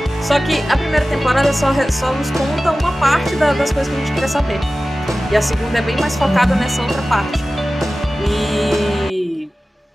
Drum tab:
HH |o-o-o-o-|o-o-o-o-|o-o-o-o-|o-o-o-o-|
SD |--o---o-|--o---o-|--o---o-|--o---o-|
BD |o--oo---|o---o---|o--oo---|o---o---|

HH |o-o-o-o-|
SD |--o---o-|
BD |o--oo---|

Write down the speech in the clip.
Só que a primeira temporada só, re- só nos conta uma parte da- das coisas que a gente queria saber. E a segunda é bem mais focada Uhum. nessa outra parte. E